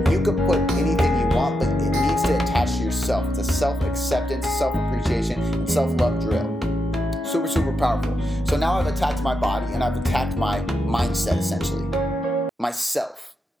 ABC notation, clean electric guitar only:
X:1
M:4/4
L:1/8
Q:1/4=96
K:B
V:1 name="Clean electric guitar"
F,, C A, G E, C G C | B,, D C D C D G D | =A,, C G, C G, C E C | G,, B, F, B, F, B, D B, |
F,, A, E, A, E, A, C A, |]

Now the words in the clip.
You can put anything you want, but it needs to attach to yourself. It's a self acceptance, self appreciation, and self love drill. Super, super powerful. So now I've attacked my body and I've attacked my mindset essentially, myself,